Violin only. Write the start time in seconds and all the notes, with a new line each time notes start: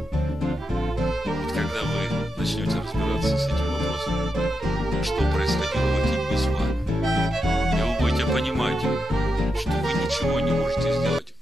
0.42 F4
0.60 G4
0.71 A4
0.99 C5
1.27 A#4
1.56 D5
2.67 F4
2.83 G4
2.94 A4
3.23 C#5
3.49 D5
4.37 C5
4.63 A#4
5.06 A4
5.18 G4
5.34 A#4
5.61 D5
5.74 C5
7.05 G5
7.33 E5
7.45 F#5
7.72 E5
8.01 D5
8.30 C5
8.58 A4
8.85 C5
9.13 A#4
9.55 A4
9.67 G4
9.84 A#4
10.12 D5
10.23 C#5
11.05 D5